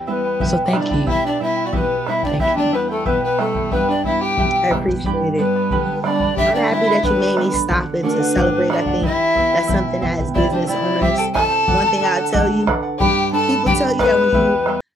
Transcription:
Already playing: E2
0.07 G3 B3 E4 B4 E5 G5
0.25 E4 B4 G5
0.40 B2 E4 G4 B4 E5 G5, bombo low
0.67 G4 E5
0.73 G3 B3 D4 E4 B4 E5 G5, bombo rim
0.77 D5
0.90 E4 B4 G5, bombo low
1.06 B2 E4 G4 B4 E5 G5, bombo low
1.26 D4 D5
1.40 G3 B3 E4 B4 E5 G5
1.44 E4
1.56 E4 B4 G5
1.66 F#4 D5
1.72 B2 B3 E4 G4 B4 E5 G5, bombo low
2.06 G3 B3 E4 B4 E5 G5, bombo rim
2.23 D4 E4 B4 D5 G5, bombo low
2.39 E2 E4 G4 B4 E5 G5, bombo low
2.56 D4 D5
2.72 G3 B3 E4 B4 E5 G5
2.88 A3 E4 A4 B4 G5
3.05 B2 B3 E4 G4 B4 E5 G5, bombo low
3.22 B3 B4
3.38 G3 A3 B3 E4 A4 B4 E5 G5, bombo rim
3.55 E4 B4 G5, bombo low
3.71 G2 B3 E4 G4 B4 E5 G5, bombo low
3.89 D4 D5
4.04 G3 B3 E4 B4 E5 G5, bombo low
4.21 E4 G4 B4 G5
4.37 B2 E4 G4 B4 E5 G5, bombo low
4.71 G3 B3 E4 B4 E5 G5, bombo rim, bombo low
4.88 E4 B4 G5, bombo low
5.04 G2 G4 B4 D5 G5 B5, bombo low
5.36 G3 B3 D4 B4 D5 G5 B5
5.55 B4 D5 B5
5.71 D3 G4 B4 D5 G5 B5, bombo low
6.04 G3 B3 D4 B4 D5 G5 B5, bombo rim
6.20 B4 D5 B5, bombo low
6.36 D3 G4 B4 D5 E5 G5 B5, bombo low
6.53 D4 D5
6.69 G3 B3 D4 E4 B4 D5 E5 G5 B5
6.87 B4 D5 B5
7.03 D3 B3 G4 B4 D5 G5 B5, bombo low
7.37 G3 B3 D4 B4 D5 G5 B5, bombo rim
7.53 B4 D5 B5, bombo low
7.69 D3 A4 D5 F#5, bombo low
8.03 A3 D4 F#4 A4 B4 D5 F#5
8.20 D5 F#5
8.36 A2 A4 D5 F#5, bombo low
8.70 A3 D4 F#4 A4 D5 F#5, bombo rim
8.86 D5 F#5, bombo low
9.02 E3 E4 G4 B4 E5 G5, bombo low
9.35 B3 E4 G4 B4 E5 G5, bombo low
9.52 E4 B4 G5
9.67 B2 E4 G4 B4 E5 G5, bombo low
10.01 B3 E4 G4 B4 E5 G5, bombo low
10.18 E4 B4 G5, bombo low
10.34 C3 E4 G4 C5 D5 E5 G5, bombo low
10.51 D4 C5
10.67 E4 C5 D5 E5 G5
10.85 E4 C5 G5
11.00 G3 E4 G4 C5 E5 G5, bombo low
11.17 A4 G5
11.33 E4 A4 C5 E5 G5 A5, bombo rim, bombo low
11.50 E4 C5 G5
11.67 D3 A4 D5 F#5, bombo low
12.00 A4 D5 F#5
12.17 D5 F#5
12.32 A3 A4 D5 F#5, bombo low
12.66 A4 B4 D5 F#5, bombo rim, bombo low
12.83 D5 F#5
12.98 G2 G4 B4 D5 G5 B5, bombo low
13.33 D4 A4 B4 D5 G5 A5 B5
13.50 B4 D5 B5
13.66 D3 G4 B4 D5 G5 B5, bombo low
13.99 B3 D4 B4 D5 G5 B5, bombo rim, bombo low
14.16 B4 D5 B5
14.32 E2 E4 G4 B4 E5 G5, bombo low
14.66 G3 E4 B4 E5 G5, bombo rim

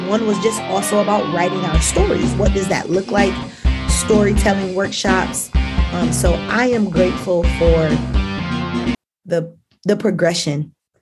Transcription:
Already playing: F2 C3 F3
0.33 A5 C6
0.57 E5 G5
0.70 D5 F5
0.79 G2 D3 G3 B4 D#5
0.92 F4 A#4
1.04 E4
1.08 G4
1.16 D4 F#4
1.28 D4 F4
1.51 E4
1.56 G4
1.74 C2 C3, kick, crash
1.98 F2 F3, kick, open hi-hat
2.22 C2 C3, snare, open hi-hat
2.46 G2 G3, kick, open hi-hat
2.70 muted fingered electric bass stroke, muted distorted electric guitar stroke, open hi-hat
2.94 muted distorted electric guitar stroke, muted fingered electric bass stroke, open hi-hat
3.06 snare
3.17 C2 C3, snare, open hi-hat
3.41 muted fingered electric bass stroke, muted distorted electric guitar stroke, open hi-hat
3.65 C2 C3, kick, open hi-hat
3.88 F2 F3, kick, open hi-hat
4.02 snare
4.11 C2 C3, snare, open hi-hat
4.36 G2 G3, kick, open hi-hat
4.60 muted fingered electric bass stroke, muted distorted electric guitar stroke, open hi-hat
4.84 muted fingered electric bass stroke, muted distorted electric guitar stroke, open hi-hat
5.07 C2 C3, snare, open hi-hat
5.32 muted distorted electric guitar stroke, muted fingered electric bass stroke, open hi-hat
5.55 C2 C3, kick, open hi-hat
5.78 F2 F3, kick, open hi-hat
5.91 snare
6.01 C2 C3, snare, open hi-hat
6.25 G2 G3, kick, open hi-hat
6.49 muted fingered electric bass stroke, muted distorted electric guitar stroke, open hi-hat
6.72 muted fingered electric bass stroke, muted distorted electric guitar stroke, open hi-hat
6.94 C2 C3, snare, open hi-hat
7.19 muted fingered electric bass stroke, muted distorted electric guitar stroke, open hi-hat
7.44 C2 C3, kick, open hi-hat
7.67 F2 F3, kick, open hi-hat
7.89 C2 C3, snare, open hi-hat
8.14 G2 G3, kick, open hi-hat
8.37 F2 F3, high tom
8.50 snare
8.74 snare
8.85 C2 C3, snare

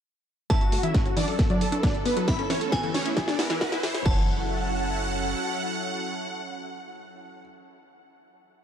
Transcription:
0.50 E3 F#3 C#4 E4 A4 E5 A5, kick, snare, closed hi-hat, riser
0.61 F#4, closed hi-hat
0.72 F#1 A3 F#4, open hi-hat
0.83 E3 E4 E5, closed hi-hat
0.94 F#4, kick, snare, closed hi-hat
1.06 C#4 F#4, closed hi-hat
1.17 F#1 E3 D4 D5, open hi-hat
1.28 A4, open hi-hat
1.39 B3 D4 A4 B4, kick, snare, closed hi-hat
1.50 F#3 D4 D5, closed hi-hat
1.61 F#1 A4, open hi-hat
1.72 D4 A4, closed hi-hat
1.83 F#3 D4 D5, kick, snare, closed hi-hat
1.94 A4, closed hi-hat
2.06 F#1 B3 B4, open hi-hat
2.17 F#3 A4, closed hi-hat
2.28 A3 B3 C#4 E4 E5 B5, kick, snare, closed hi-hat
2.39 C#4 A4, closed hi-hat
2.50 A1 E3 C#4 C#5, snare, open hi-hat
2.61 A4, closed hi-hat
2.72 B3 A4 G#5, kick, snare, closed hi-hat
2.83 E3 A4, closed hi-hat
2.94 A1 C#4 C#5, snare, open hi-hat
3.05 C#4 E4, closed hi-hat
3.17 E3 G#3 E4, kick, snare, closed hi-hat
3.28 D4 D5, snare, closed hi-hat
3.39 B3 E4, snare, open hi-hat
3.50 E3 E4, snare, closed hi-hat
3.61 F#4 F#5, kick, snare, closed hi-hat
3.72 E4, snare, closed hi-hat
3.83 E1 E3 E4, snare, open hi-hat
3.94 E4, snare, closed hi-hat
4.06 F#1 E3 F#3 C#4 E4 A4 F#5 A5, kick, crash

